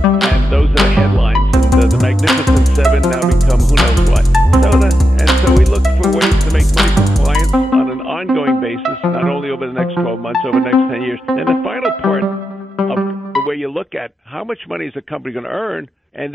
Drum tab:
HH |--------------------------------|x-x-x-x-x-x---x-x-x-x-x-x-x-x---|x-x-x-x-x-x-o-x-x-x-x-x-x-x-x---|x-x-x-x-x-x---x-x-x-x-x-x-x-x---|
CP |----x-----------x---------------|----------------x---------------|----------------x---------------|----------------x---------------|
BD |--------------------------------|--------------------------------|--------------------------------|----------------------o---------|

HH |x-x-x-x-x-x-o-xxxxx-x-x-x-x-xxxx|--------------------------------|--------------------------------|--------------------------------|
CP |----x-----------x---------------|--------------------------------|--------------------------------|--------------------------------|
BD |--------------------------------|--------------------------------|--------------------------------|--------------------------------|

HH |--------------------------------|
CP |--------------------------------|
BD |--------------------------------|